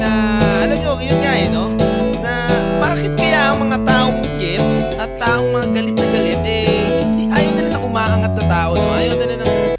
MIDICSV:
0, 0, Header, 1, 2, 480
1, 0, Start_track
1, 0, Tempo, 347826
1, 83, Time_signature, 4, 2, 24, 8
1, 13467, End_track
2, 0, Start_track
2, 0, Title_t, "Steel-string acoustic guitar"
2, 0, Program_c, 0, 25
2, 76, Note_on_c, 0, 45, 97
2, 553, Note_on_c, 0, 52, 91
2, 566, Note_on_c, 0, 55, 99
2, 570, Note_on_c, 0, 61, 100
2, 581, Note_on_c, 0, 64, 104
2, 827, Note_off_c, 0, 64, 0
2, 837, Note_off_c, 0, 52, 0
2, 843, Note_off_c, 0, 55, 0
2, 843, Note_on_c, 0, 64, 68
2, 845, Note_off_c, 0, 61, 0
2, 871, Note_on_c, 0, 61, 51
2, 1002, Note_off_c, 0, 45, 0
2, 1031, Note_off_c, 0, 64, 0
2, 1044, Note_off_c, 0, 61, 0
2, 1047, Note_on_c, 0, 40, 94
2, 1515, Note_on_c, 0, 52, 97
2, 1533, Note_on_c, 0, 55, 91
2, 1536, Note_on_c, 0, 61, 99
2, 1544, Note_on_c, 0, 64, 97
2, 1968, Note_off_c, 0, 40, 0
2, 1981, Note_off_c, 0, 52, 0
2, 1990, Note_off_c, 0, 55, 0
2, 1990, Note_on_c, 0, 45, 95
2, 1991, Note_off_c, 0, 61, 0
2, 1995, Note_off_c, 0, 64, 0
2, 2468, Note_on_c, 0, 52, 95
2, 2484, Note_on_c, 0, 55, 89
2, 2484, Note_on_c, 0, 61, 101
2, 2495, Note_on_c, 0, 64, 109
2, 2744, Note_off_c, 0, 64, 0
2, 2755, Note_off_c, 0, 52, 0
2, 2761, Note_on_c, 0, 64, 59
2, 2763, Note_off_c, 0, 55, 0
2, 2763, Note_off_c, 0, 61, 0
2, 2792, Note_on_c, 0, 61, 50
2, 2920, Note_off_c, 0, 45, 0
2, 2944, Note_on_c, 0, 40, 100
2, 2950, Note_off_c, 0, 64, 0
2, 2965, Note_off_c, 0, 61, 0
2, 3427, Note_on_c, 0, 52, 92
2, 3435, Note_on_c, 0, 55, 94
2, 3446, Note_on_c, 0, 61, 94
2, 3450, Note_on_c, 0, 64, 105
2, 3877, Note_off_c, 0, 40, 0
2, 3897, Note_off_c, 0, 52, 0
2, 3901, Note_off_c, 0, 55, 0
2, 3907, Note_off_c, 0, 61, 0
2, 3909, Note_off_c, 0, 64, 0
2, 3916, Note_on_c, 0, 50, 91
2, 4363, Note_off_c, 0, 50, 0
2, 4379, Note_on_c, 0, 50, 95
2, 4390, Note_on_c, 0, 57, 102
2, 4397, Note_on_c, 0, 60, 92
2, 4407, Note_on_c, 0, 66, 103
2, 4854, Note_off_c, 0, 50, 0
2, 4859, Note_off_c, 0, 57, 0
2, 4862, Note_off_c, 0, 60, 0
2, 4867, Note_off_c, 0, 66, 0
2, 4877, Note_on_c, 0, 45, 90
2, 5349, Note_on_c, 0, 50, 100
2, 5364, Note_on_c, 0, 57, 100
2, 5370, Note_on_c, 0, 60, 105
2, 5373, Note_on_c, 0, 66, 105
2, 5630, Note_off_c, 0, 66, 0
2, 5636, Note_off_c, 0, 50, 0
2, 5644, Note_off_c, 0, 57, 0
2, 5646, Note_on_c, 0, 66, 61
2, 5647, Note_off_c, 0, 60, 0
2, 5669, Note_on_c, 0, 60, 56
2, 5804, Note_off_c, 0, 45, 0
2, 5833, Note_off_c, 0, 66, 0
2, 5844, Note_on_c, 0, 50, 97
2, 5845, Note_off_c, 0, 60, 0
2, 6296, Note_off_c, 0, 50, 0
2, 6313, Note_on_c, 0, 50, 87
2, 6319, Note_on_c, 0, 57, 96
2, 6330, Note_on_c, 0, 60, 108
2, 6337, Note_on_c, 0, 66, 115
2, 6584, Note_off_c, 0, 66, 0
2, 6598, Note_off_c, 0, 50, 0
2, 6600, Note_on_c, 0, 66, 61
2, 6601, Note_off_c, 0, 57, 0
2, 6607, Note_off_c, 0, 60, 0
2, 6624, Note_on_c, 0, 60, 57
2, 6783, Note_on_c, 0, 48, 92
2, 6791, Note_off_c, 0, 66, 0
2, 6802, Note_off_c, 0, 60, 0
2, 7256, Note_off_c, 0, 48, 0
2, 7265, Note_on_c, 0, 47, 94
2, 7737, Note_off_c, 0, 47, 0
2, 7760, Note_on_c, 0, 45, 95
2, 8240, Note_on_c, 0, 52, 99
2, 8248, Note_on_c, 0, 55, 93
2, 8259, Note_on_c, 0, 61, 110
2, 8262, Note_on_c, 0, 64, 108
2, 8508, Note_off_c, 0, 64, 0
2, 8522, Note_off_c, 0, 52, 0
2, 8525, Note_on_c, 0, 64, 60
2, 8526, Note_off_c, 0, 55, 0
2, 8532, Note_off_c, 0, 61, 0
2, 8547, Note_on_c, 0, 61, 50
2, 8686, Note_off_c, 0, 45, 0
2, 8713, Note_off_c, 0, 64, 0
2, 8724, Note_off_c, 0, 61, 0
2, 8725, Note_on_c, 0, 40, 96
2, 9191, Note_on_c, 0, 52, 101
2, 9202, Note_on_c, 0, 55, 90
2, 9209, Note_on_c, 0, 61, 104
2, 9211, Note_on_c, 0, 64, 105
2, 9472, Note_off_c, 0, 64, 0
2, 9478, Note_off_c, 0, 52, 0
2, 9483, Note_off_c, 0, 55, 0
2, 9487, Note_off_c, 0, 61, 0
2, 9489, Note_on_c, 0, 64, 67
2, 9511, Note_on_c, 0, 61, 54
2, 9648, Note_off_c, 0, 40, 0
2, 9675, Note_off_c, 0, 64, 0
2, 9678, Note_on_c, 0, 45, 93
2, 9686, Note_off_c, 0, 61, 0
2, 10150, Note_on_c, 0, 52, 96
2, 10163, Note_on_c, 0, 55, 88
2, 10169, Note_on_c, 0, 61, 103
2, 10170, Note_on_c, 0, 64, 93
2, 10437, Note_off_c, 0, 52, 0
2, 10441, Note_off_c, 0, 64, 0
2, 10444, Note_off_c, 0, 55, 0
2, 10447, Note_off_c, 0, 61, 0
2, 10457, Note_on_c, 0, 64, 59
2, 10478, Note_on_c, 0, 61, 50
2, 10605, Note_off_c, 0, 45, 0
2, 10639, Note_off_c, 0, 64, 0
2, 10642, Note_on_c, 0, 43, 96
2, 10649, Note_off_c, 0, 61, 0
2, 11106, Note_off_c, 0, 43, 0
2, 11122, Note_on_c, 0, 42, 94
2, 11585, Note_off_c, 0, 42, 0
2, 11597, Note_on_c, 0, 40, 89
2, 12078, Note_on_c, 0, 50, 89
2, 12088, Note_on_c, 0, 56, 99
2, 12097, Note_on_c, 0, 59, 96
2, 12105, Note_on_c, 0, 64, 102
2, 12361, Note_off_c, 0, 50, 0
2, 12362, Note_off_c, 0, 64, 0
2, 12366, Note_off_c, 0, 56, 0
2, 12371, Note_off_c, 0, 59, 0
2, 12379, Note_on_c, 0, 64, 65
2, 12409, Note_on_c, 0, 59, 50
2, 12524, Note_off_c, 0, 40, 0
2, 12560, Note_off_c, 0, 64, 0
2, 12568, Note_on_c, 0, 47, 95
2, 12575, Note_off_c, 0, 59, 0
2, 13038, Note_on_c, 0, 50, 101
2, 13051, Note_on_c, 0, 56, 94
2, 13055, Note_on_c, 0, 59, 106
2, 13068, Note_on_c, 0, 64, 100
2, 13313, Note_off_c, 0, 64, 0
2, 13320, Note_off_c, 0, 50, 0
2, 13327, Note_off_c, 0, 56, 0
2, 13329, Note_off_c, 0, 59, 0
2, 13330, Note_on_c, 0, 64, 68
2, 13357, Note_on_c, 0, 59, 57
2, 13467, Note_off_c, 0, 47, 0
2, 13467, Note_off_c, 0, 59, 0
2, 13467, Note_off_c, 0, 64, 0
2, 13467, End_track
0, 0, End_of_file